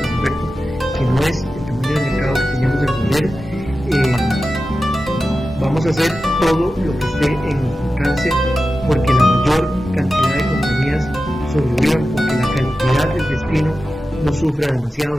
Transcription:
<<
  \new Staff \with { instrumentName = "Mandolin" } { \time 4/4 \key g \major \tempo 4 = 116 d''4 r8 c''2 d''16 e''16~ | e''8 fis''4 cis''4. r8 fis''16 e''16 | g''16 fis''16 e''16 c''8 d''16 e''16 c''16 e''4. fis''16 e''16 | d''4 r8 b'2 fis''16 e''16 |
c''8 e''4 d''16 ees''4.~ ees''16 dis''16 e''16~ | e''8 fis''4 c''4. r8 fis''16 e''16 | d''8. c''8. b'2 r8 | }
  \new Staff \with { instrumentName = "Nylon-string guitar" } { \time 4/4 \key g \major << { <a d' a'>16 <a d' a'>8. <a d' a'>8. <c' d' a'>4 <c' d' a'>8. <c' d' a'>8 | <b d' fis'>16 <b d' fis'>8. <b d' fis'>8 r16 <g cis' e'>4 <g cis' e'>8. <g cis' e'>16 r16 | <g c' e'>16 <g c' e'>8. <g c' e'>8 r16 <g c' e'>16 <g c' e'>8 r16 <g c' e'>8. <g c' e'>8 | <fis b d'>16 <fis b d'>8. <fis b d'>8. <e b d'>4 <e b d'>8. <e b d'>8 |
<g b e'>16 <g b e'>8. <g b e'>8. <fis a ees'>4 <fis a dis'>8. <fis a dis'>16 r16 | <g a e'>16 <g a e'>8. <g a e'>8 r16 <a c' fis'>4 <a c' fis'>8. <a c' fis'>8 | <d' e' b'>8 r16 <d' e'>8. <d' e' b'>16 r16 <d' e' b'>8 r16 <d' e' b'>8 <d' e' b'>8. | } \\ { e4 e4 fis4 fis4 | g4 d4 a,4 e4 | d4 a,4 d4 a,4 | g,4 d4 g,4 g,4 |
c4 g,4 b,4 fis,4 | cis4 cis4 d4 a,4 | g4 d4 g4 d4 | } >> }
  \new Staff \with { instrumentName = "Fingered electric bass" } { \clef bass \time 4/4 \key g \major e,,4 e,,8. e,,16 fis,,4 a,,4 | g,,4 g,,8. e,16 a,,4 cis,4 | d,4 d,8. a,,16 d,4 a,,4 | g,,4 g,,8. d,16 g,,4 b,,4 |
c,4 c,8. fis,16 b,,4 fis,4 | cis,4 cis,8. e,16 d,4 a,,4 | g,,4 g,,8. d,16 g,,4 fis,,8 e,,8 | }
>>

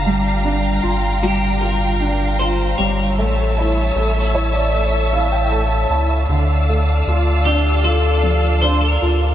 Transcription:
<<
  \new Staff \with { instrumentName = "String section" } { \time 4/4 \key d \minor \tempo 4 = 77 <f'' g'' bes''>1 | <cis'' e'' a'' e'''>1 | <d'' f'' a'' e'''>1 | }
  \new Staff \with { instrumentName = "Clean electric guitar" } { \time 4/4 \key d \minor r4. g'8 bes'4 c''8 cis''8~ | cis''4. r2 r8 | r4. g'8 a'4 c''16 bes'8. | }
  \new Staff \with { instrumentName = "Grand piano" } { \time 4/4 \key d \minor << { r1 | r4. cis''16 d''16 e''8 f''16 g''16 a''8 a''8 | r1 | } \\ { g8 d'8 f'8 g8 f'8 d'8 f'8 g8 | a8 e'8 a8 e'8 a8 e'8 a8 e'8 | d8 a8 f'8 d'8 f'8 f8 d'8 f'8 | } >> }
  \new Staff \with { instrumentName = "Sub bass" } { \clef bass \time 4/4 \key d \minor g,,4 g,,2~ g,,8 g,,8 | a,,4 a,,2~ a,,8 cis,8 | d,4 d,2~ d,8 d,8 | }
>>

